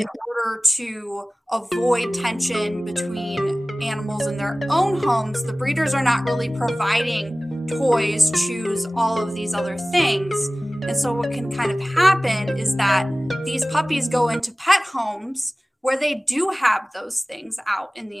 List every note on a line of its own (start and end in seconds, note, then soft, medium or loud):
1.72 2.11 F3 medium
1.72 2.01 F4 loud
2.03 2.51 G4 medium
2.13 2.54 F3 medium
2.34 3.37 C4 medium
2.54 2.95 F3 medium
2.54 2.93 G#4 medium
2.75 3.37 F4 medium
2.96 3.38 F3 medium
2.96 3.35 C5 medium
3.17 3.37 F5 medium
3.37 3.78 C#3 medium
3.37 3.67 G4 loud
3.69 4.17 G#4 medium
3.79 4.19 C#3 medium
4.00 5.03 G#3 medium
4.20 4.60 C#3 medium
4.20 4.59 C#5 medium
4.40 5.03 C#4 medium
4.61 5.03 C#3 medium
4.61 4.77 C#5 medium
4.83 5.03 F4 medium
5.02 5.42 C3 medium
5.02 5.33 G4 loud
5.34 5.82 A#4 medium
5.44 5.84 C3 medium
5.65 6.68 G3 medium
5.85 6.26 C3 medium
5.85 6.25 C5 medium
6.06 6.68 C4 medium
6.27 6.68 C3 medium
6.27 6.66 D#5 medium
6.48 6.68 D#4 medium
6.68 7.08 D#3 medium
6.68 6.98 A#4 loud
7.00 7.48 C5 medium
7.09 7.49 D#3 medium
7.30 8.34 A#3 medium
7.51 7.91 D#3 medium
7.71 8.34 D#4 medium
7.71 7.87 A#4 medium
7.92 8.34 D#3 medium
7.92 8.08 G4 medium
8.13 8.34 D#5 medium
8.33 8.74 F3 medium
8.33 8.63 F4 loud
8.65 9.13 G4 medium
8.75 9.15 F3 medium
8.96 9.99 C4 medium
9.16 9.57 F3 medium
9.16 9.55 G#4 medium
9.37 9.99 F4 medium
9.58 10.00 F3 medium
9.58 9.97 C5 medium
9.79 9.99 F5 medium
9.99 10.40 C#3 medium
9.99 10.29 G4 loud
10.31 10.79 G#4 medium
10.41 10.81 C#3 medium
10.62 11.65 G#3 medium
10.82 11.22 C#3 medium
10.82 11.21 C#5 medium
11.02 11.65 C#4 medium
11.23 11.65 C#3 medium
11.23 11.39 C#5 medium
11.45 11.65 F4 medium
11.64 12.04 C3 medium
11.64 11.95 G4 loud
11.96 12.44 A#4 medium
12.06 12.46 C3 medium
12.27 13.30 G3 medium
12.47 12.88 C3 medium
12.47 12.87 C5 medium
12.68 13.30 C4 medium
12.89 13.30 C3 medium
12.89 13.28 D#5 medium
13.10 13.30 D#4 medium
13.30 13.70 D#3 medium
13.30 13.60 A#4 loud
13.62 14.10 C5 medium
13.71 14.12 D#3 medium
13.92 14.40 A#3 medium
14.13 14.40 D#3 medium
14.34 14.40 D#4 medium
14.34 14.40 A#4 medium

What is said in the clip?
in order to avoid tension between animals in their own homes the breeders are not really providing toys chews all of these other things and so, what can kind of happen is that these puppies go into pet homes where they do have those things out in the